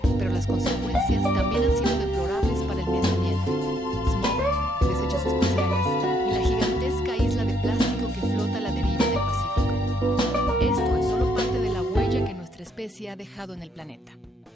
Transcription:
0.04 G1 B3 D4 F4 A#4 F5 G5 A#5, kick, closed hi-hat
0.35 closed hi-hat
0.48 B3 D4 F4 A#4
0.64 B1, snare, closed hi-hat
0.82 snare
0.94 G5, kick, closed hi-hat
1.09 G2 B3 D4 F4 G4, kick
1.24 D5, closed hi-hat
1.39 D5, kick
1.52 D2 A#4, snare, closed hi-hat
1.68 kick
1.84 G4, snare, closed hi-hat
1.97 C#2
2.13 open hi-hat
2.41 D2 C4 F4 F#4 A4 A5 C6, kick, closed hi-hat
2.60 snare
2.72 closed hi-hat
2.87 C4 F4 F#4 A4, closed hi-hat
3.02 F#2, snare, closed hi-hat
3.32 open hi-hat
3.46 D3 C4 F4 F#4 A4, closed hi-hat
3.61 closed hi-hat
3.76 closed hi-hat
3.92 A1, closed hi-hat
4.07 kick
4.22 B4, snare, closed hi-hat
4.38 D2 D5
4.52 closed hi-hat
4.79 D2 C4 F4 F#4 B4 B5, kick, closed hi-hat
5.11 closed hi-hat
5.18 C5
5.25 C4 F4 F#4 A4
5.40 F#2, snare, closed hi-hat
5.57 D5, snare
5.70 B4, open hi-hat
5.85 D3 C4 F#4 A4 F5
6.00 closed hi-hat
6.04 F#4
6.30 A1, snare, closed hi-hat
6.45 kick
6.60 snare, closed hi-hat
6.76 D2
6.90 closed hi-hat
7.18 G1 B3 D4 F4 A#4 G5 A#5, kick, closed hi-hat
7.49 closed hi-hat
7.63 B3 D4 F4 A#4, closed hi-hat
7.78 B1, snare, closed hi-hat
8.09 open hi-hat
8.23 G2 B3 D4 F4 A#4, closed hi-hat
8.38 closed hi-hat
8.53 closed hi-hat
8.68 D2, closed hi-hat
8.83 kick
8.98 A#4, snare, closed hi-hat
9.13 G1 D5
9.28 closed hi-hat
9.56 G1 B3 D4 F4 A#4, kick, closed hi-hat
9.87 closed hi-hat
10.02 B3 D4 F4 B4
10.17 B1, snare, closed hi-hat
10.34 D5, snare
10.47 A#4, kick, closed hi-hat
10.60 G2 B3 D4 F4 A#4, kick
10.76 D2 C4 F#4 A4 F5 C6, closed hi-hat
10.91 kick
11.06 A1, snare, closed hi-hat
11.21 kick
11.36 snare, closed hi-hat
11.50 G#1
11.66 open hi-hat
11.94 G1 B3 E4 F4 G4 A4 B4 E5 F5, kick

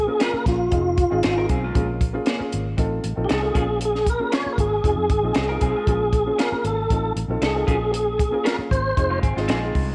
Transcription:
Already playing: G#4
0.07 A#3 C#4 F4 A#4
0.20 C#4 F4 G#4 A#4, snare, closed hi-hat
0.33 A#3 C#4 F4 G#4, muted fingered electric bass stroke
0.46 A#1 F4, kick, snare, closed hi-hat
0.71 F1 C4 D#4 F4 G#4, kick, closed hi-hat
0.98 kick, closed hi-hat
1.10 G#1 C4 D#4 F4 G#4
1.23 G#1 C4 D#4 G#4, snare, closed hi-hat
1.36 C4 D#4 F4 G#4 A#4
1.49 B1 C4 G#4, kick, closed hi-hat
1.64 G#3 F4
1.75 A#1 A#3 C#4 F4 G#4, kick, closed hi-hat
2.01 kick, closed hi-hat
2.13 A#3 C#4 F4 G#4
2.26 A#3 C#4 G#4, snare, closed hi-hat
2.38 A#3 C#4 F4 G#4, muted fingered electric bass stroke
2.53 G#1, closed hi-hat
2.77 A1 C4 D#4 F4 A4, kick, closed hi-hat
3.04 A1, closed hi-hat
3.16 A#1 C4 D#4 F4 A4
3.25 G4
3.29 C2 C4 D#4 A4, snare, closed hi-hat
3.33 G#4
3.41 C4 D#4 F4 A4
3.54 A#1 A#3 C4 C#4 F4 G#4, kick, closed hi-hat
3.61 C#4
3.81 closed hi-hat
3.85 G#4
3.95 snare
4.06 A#4, kick, closed hi-hat
4.19 A#3 C#4 F4 G#4
4.32 C#4 F4 G#4 C#5, snare, closed hi-hat
4.45 A#3 C#4 F4 G#4, muted fingered electric bass stroke
4.52 A#4
4.58 G#1 G#4, kick, closed hi-hat
4.84 F1 C4 D#4 F4 G#4, kick, closed hi-hat
4.96 F2
5.10 G#1, kick, closed hi-hat
5.23 A#1 C4 D#4 F4 G#4
5.34 C2 C4 D#4 G#4, snare, closed hi-hat
5.49 C4 D#4 F4 G#4 A#4
5.61 B1 C4 G#4, kick, closed hi-hat
5.75 G#3 F4
5.87 A#1 A#3 C#4 F4 G#4, kick, closed hi-hat
6.13 kick, closed hi-hat
6.26 A#3 C#4 F4 G#4
6.38 C#4 F4 G#4 A#4, snare, closed hi-hat
6.52 A#3 C#4 F4 G#4, muted fingered electric bass stroke
6.64 G#1 A4, closed hi-hat
6.90 A1 C4 D#4 F4 A4, kick, closed hi-hat
7.16 A1, closed hi-hat
7.28 A#1 C4 D#4 F4 A4
7.42 C2 C4 D#4 G#4 A4, snare, closed hi-hat
7.55 C4 D#4 F4 A4
7.67 A#1 A#3 C#4 F4 F#4 G#4, kick, closed hi-hat
7.75 G#4
7.93 G#4, closed hi-hat
8.19 kick, closed hi-hat
8.31 A#3 C#4 F4 A#4
8.44 C#4 F4 G#4 A#4, snare, closed hi-hat
8.57 A#3 C#4 F4 G#4, muted fingered electric bass stroke
8.71 G#1 C5, kick, closed hi-hat
8.97 F1 C4 D#4 F4 G#4, kick, closed hi-hat
9.10 G#3 F4
9.23 G#1 C4 G#4, kick, closed hi-hat
9.36 G#1 G#3 C4 D#4 F4 G#4, snare
9.48 A#1 C4 D#4 G#4, snare, closed hi-hat
9.62 C4 D#4 F4 G#4
9.75 C2, kick, open hi-hat

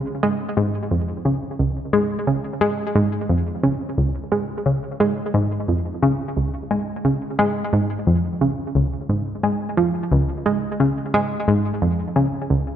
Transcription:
Already playing: C#3
0.23 G#3
0.57 G#2
0.91 F2
1.25 C#3
1.59 C#2
1.93 G#3
2.27 C#3
2.61 G#3
2.95 G#2
3.29 F2
3.63 C#3
3.98 C#2
4.32 G#3
4.66 C#3
5.00 G#3
5.34 G#2
5.68 F2
6.02 C#3
6.37 C#2
6.71 G#3
7.05 C#3
7.39 G#3
7.73 G#2
8.07 F2
8.41 C#3
8.75 C#2
9.09 G#2
9.43 G#3
9.77 F3
10.12 C#2
10.46 G#3
10.80 C#3
11.14 G#3
11.48 G#2
11.82 F2
12.16 C#3
12.50 C#2

